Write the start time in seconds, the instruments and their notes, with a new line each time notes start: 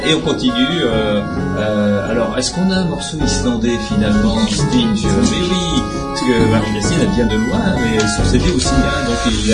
0.02 bandoneon C#5 F#5
0.22 grand piano G#1 G#2 F3 B3 C#4 G#4, upright bass G#1, bandoneon F5 G#5
0.47 bandoneon C#5 F5
0.69 bandoneon D5 F#5
0.90 grand piano C#2 C#3 F3 B3 C#4 G#4, upright bass C#2, bandoneon F5 G#5
1.15 bandoneon C#5 F5
1.19 grand piano D#2
1.25 grand piano E2
1.30 grand piano F2
1.36 upright bass F#1, grand piano F#2 F#3 A3 C#4 G#4, bandoneon C#5 F#5
2.05 upright bass C#2, grand piano C#2 C#3 F#3 A3 C#4 G#4
2.38 bandoneon G#5
2.47 bandoneon F#5
2.52 bandoneon F#5 A5
2.57 bandoneon F5
2.65 bandoneon F#5
2.75 upright bass F#1, grand piano F#2 F#3 A3 C#4 G#4
2.98 bandoneon F5 G#5
3.19 upright bass F#1, grand piano F#2 F#3 A3 C#4 G#4, bandoneon F#5 A5
3.43 bandoneon D5 F#5
3.67 bandoneon C#5 G#5
3.90 upright bass C#2, grand piano C#2 C#3 F#3 A3 C#4 G#4, bandoneon C#5 F5
4.13 upright bass F#1, grand piano F#2 F#3 A3 C#4 G#4, bandoneon C#5 F#5
4.36 bandoneon B4 D5
4.58 grand piano C#2 C#3 F#3 A3 C#4 G#4, upright bass C#2, bandoneon A4 C#5
4.81 bandoneon G#4 B4
5.03 grand piano C#2 C#3 F3 G#3 C#4 G#4, upright bass C#2, bandoneon G#4 C#5
5.50 bandoneon G#4 C#5
5.71 grand piano G#1 G#2 F3 G#3 C#4 G#4, upright bass G#1
5.93 grand piano C#2 C#3 F3 G#3 C#4 G#4, upright bass C#2
6.16 bandoneon A5 C#6
6.39 grand piano G#1 G#2 F3 G#3 C#4 G#4, upright bass G#1
6.61 bandoneon G#5 B5
6.83 grand piano B1 B2 D3 F#3 B3 F#4, upright bass B1, bandoneon F#5 C#6
7.06 bandoneon F#5 A5
7.29 bandoneon F#5 B5
7.52 upright bass F#1, grand piano F#1 F#2 D3 F#3 B3 F#4, bandoneon F#5 A5
7.74 upright bass B1, grand piano B1 B2 D3 F#3 B3 F#4, bandoneon F#5 B5
7.97 bandoneon F5 G#5
8.19 upright bass F#1, grand piano F#1 F#2 D3 F#3 B3 F#4, bandoneon D5 F#5
8.42 bandoneon B4 D5
8.64 grand piano C#2 C#3 F3 G#3 F4, upright bass C#2, bandoneon C#5 F5
9.10 bandoneon C#5 F5